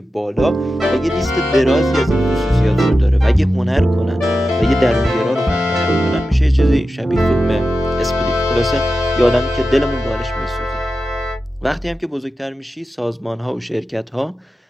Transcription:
0.37 upright bass F1, grand piano A3 D4 G4 C5
0.80 saxophone section A#3 E4 G4 D5, trumpet section F4 A4 C5 E5
1.09 saxophone section C4 F4 A4 E5
1.22 upright bass D2, saxophone section C4 F#4 A#4 F5
1.53 saxophone section C4 F#4 A#4 D5
1.64 saxophone section A#3 F4 F#4 C5, grand piano C4 F4 A#4 F5
1.94 saxophone section F#3 C4 F4 A#4, trumpet section G4 A4 A#4 F5
2.07 upright bass G1, saxophone section F3 A#3 D4 A4, grand piano G3 C4 F4 A4
2.50 upright bass B1
2.78 grand piano E3 A3 D4 G4, trumpet section G4 A#4 C5 E5
2.92 upright bass C2
3.21 trumpet section G4 A#4 C5 G5
3.34 upright bass F#2
3.76 upright bass F2, grand piano F3 A#3 E4 A4
4.20 saxophone section A#3 E4 G4 D5
4.48 saxophone section C4 F4 A4 E5
4.62 upright bass C2, saxophone section C4 E4 A4 F5
4.91 saxophone section A#3 E4 G4 D5
5.04 upright bass C3, saxophone section A3 F4 C5, trumpet section F4 A4 C5 E5
5.08 saxophone section E4
5.35 saxophone section C4 F4 A4 E5
5.47 upright bass F2, saxophone section C4 A4 E5 F5
5.74 trumpet section F4 A4 C5 E5
5.88 grand piano E3 A3 D4 G4
6.17 muted upright bass stroke
6.31 upright bass C2
6.59 grand piano E3 A3 D4 A4
6.73 upright bass C3
7.04 grand piano F2
7.10 grand piano F3
7.15 upright bass F1, grand piano A3, saxophone section F4 A4 C5 E5, trumpet section A4 C5 E5
7.23 grand piano E5
7.29 grand piano G4

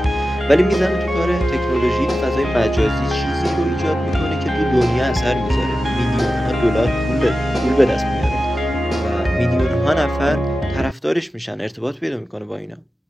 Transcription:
Already playing: clean electric guitar D#3 G#3 C4, analog synth pad G#4
0.04 analog synth bass C#2, analog synth pad F3 G#3 F4, pedal steel guitar G#5, kick, ride
0.38 clean electric guitar G#3, pedal steel guitar F5
0.72 clean electric guitar F3, pedal steel guitar D#5, snare, ride, tambourine
1.08 pedal steel guitar C#5
1.40 analog synth bass C#2, clean electric guitar F3, pedal steel guitar C5, kick, ride
1.74 clean electric guitar G#3, pedal steel guitar C5
2.09 clean electric guitar C4, snare, ride, tambourine
2.43 analog synth bass C2, clean electric guitar G#3, pedal steel guitar D#5
2.77 analog synth bass C#2, clean electric guitar C#3, pedal steel guitar F5, kick, ride
3.11 clean electric guitar G#3, pedal steel guitar G5
3.28 analog synth bass D#2
3.45 clean electric guitar F3, snare, ride, tambourine
3.79 analog synth bass F2, clean electric guitar C4
4.13 clean electric guitar F3, pedal steel guitar F5, kick, ride
4.47 analog synth bass C#2, clean electric guitar G#3, pedal steel guitar G5
4.81 clean electric guitar C4, snare, ride, tambourine
5.16 analog synth bass A#1, clean electric guitar G#3, pedal steel guitar G#5, kick
5.50 analog synth bass C2, clean electric guitar C3, analog synth pad C3 D#4 D#5, pedal steel guitar A#5, kick, ride
5.84 clean electric guitar G#3, pedal steel guitar G#5
6.18 clean electric guitar D#3, pedal steel guitar G5, snare, ride, tambourine
6.52 clean electric guitar C4, pedal steel guitar F5
6.86 analog synth bass C2, clean electric guitar D#3, pedal steel guitar D#5, kick, ride
7.20 clean electric guitar G#3, pedal steel guitar F5
7.54 clean electric guitar C4, snare, ride, tambourine
7.88 analog synth bass C2, clean electric guitar G#3, pedal steel guitar G5
8.23 analog synth bass C#2, analog synth pad C#4 F4, pedal steel guitar G#5, kick, ride
8.57 clean electric guitar G#3, pedal steel guitar F5
8.74 analog synth bass D#2
8.91 clean electric guitar F3, snare, ride, tambourine
9.25 analog synth bass F2, pedal steel guitar D#5, kick
9.59 clean electric guitar F3, pedal steel guitar C#5, kick, ride
9.94 analog synth bass C#2, clean electric guitar G#3
10.28 high tom
10.61 analog synth bass C2, clean electric guitar G#3, mid tom
10.79 floor tom

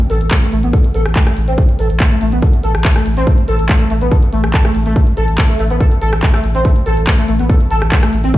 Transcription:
0.10 sub bass A1, analog synth lead A4, open hi-hat
0.21 sub bass A1, closed hi-hat
0.31 analog synth lead A3, kick, clap, closed hi-hat
0.42 analog synth lead A3, closed hi-hat
0.52 sub bass A1, analog synth lead A3, open hi-hat
0.63 sub bass A1, analog synth lead B3, closed hi-hat
0.73 analog synth lead A4, kick, closed hi-hat
0.84 closed hi-hat
0.94 sub bass A1, analog synth lead A4, open hi-hat
1.06 sub bass A1, cross-stick, closed hi-hat
1.16 analog synth lead A3, kick, clap, closed hi-hat
1.27 analog synth lead A3, cross-stick, closed hi-hat
1.37 sub bass A1, open hi-hat
1.48 sub bass A1, analog synth lead C4, closed hi-hat
1.58 analog synth lead A3, kick, closed hi-hat
1.69 closed hi-hat
1.79 sub bass A1, analog synth lead A4, open hi-hat
1.90 sub bass A1, closed hi-hat
2.00 analog synth lead A3, kick, clap, closed hi-hat
2.11 analog synth lead A3, closed hi-hat
2.21 sub bass A1, analog synth lead A3, open hi-hat
2.32 sub bass A1, analog synth lead B3, closed hi-hat
2.42 analog synth lead A4, kick, closed hi-hat
2.53 closed hi-hat
2.63 sub bass A1, analog synth lead A4, open hi-hat
2.75 sub bass A1, cross-stick, closed hi-hat
2.85 analog synth lead A3, kick, clap, closed hi-hat
2.96 analog synth lead A3, cross-stick, closed hi-hat
3.06 sub bass A1, open hi-hat
3.17 sub bass A1, analog synth lead C4, closed hi-hat
3.27 analog synth lead A3, kick, closed hi-hat
3.38 closed hi-hat
3.48 sub bass A1, analog synth lead A4, open hi-hat
3.59 sub bass A1, closed hi-hat
3.69 analog synth lead A3, kick, clap, closed hi-hat
3.80 analog synth lead A3, closed hi-hat
3.90 sub bass A1, analog synth lead A3, open hi-hat
4.01 sub bass A1, analog synth lead B3, closed hi-hat
4.11 analog synth lead A4, kick, closed hi-hat
4.23 closed hi-hat
4.33 sub bass A1, analog synth lead A3, open hi-hat
4.44 sub bass A1, cross-stick, closed hi-hat
4.54 analog synth lead A4, kick, clap, closed hi-hat
4.65 analog synth lead A3, cross-stick, closed hi-hat
4.75 sub bass A1, open hi-hat
4.86 sub bass A1, analog synth lead A3, closed hi-hat
4.96 analog synth lead A3, kick, closed hi-hat
5.07 closed hi-hat
5.17 sub bass A1, analog synth lead A4, open hi-hat
5.28 sub bass A1, closed hi-hat
5.38 analog synth lead A3, kick, clap, closed hi-hat
5.49 analog synth lead A3, closed hi-hat
5.59 sub bass A1, analog synth lead A3, open hi-hat
5.70 sub bass A1, analog synth lead B3, closed hi-hat
5.80 analog synth lead A4, kick, closed hi-hat
5.92 closed hi-hat
6.02 sub bass A1, analog synth lead A4, open hi-hat
6.13 sub bass A1, cross-stick, closed hi-hat
6.23 analog synth lead A3, kick, clap, closed hi-hat
6.34 analog synth lead A3, cross-stick, closed hi-hat
6.44 sub bass A1, open hi-hat
6.55 sub bass A1, analog synth lead C4, closed hi-hat
6.65 analog synth lead A3, kick, closed hi-hat
6.76 closed hi-hat
6.86 sub bass A1, analog synth lead A4, open hi-hat
6.97 sub bass A1, closed hi-hat
7.07 analog synth lead A3, kick, clap, closed hi-hat
7.18 analog synth lead A3, closed hi-hat
7.28 sub bass A1, analog synth lead A3, open hi-hat
7.39 sub bass A1, analog synth lead B3, closed hi-hat
7.49 analog synth lead A4, kick, closed hi-hat
7.61 closed hi-hat
7.71 sub bass A1, analog synth lead A4, open hi-hat
7.82 sub bass A1, cross-stick, closed hi-hat
7.92 analog synth lead A3, kick, clap, closed hi-hat
8.03 analog synth lead A3, cross-stick, closed hi-hat
8.13 sub bass A1, open hi-hat
8.24 sub bass A1, analog synth lead C4, closed hi-hat
8.34 analog synth lead A3, kick, closed hi-hat

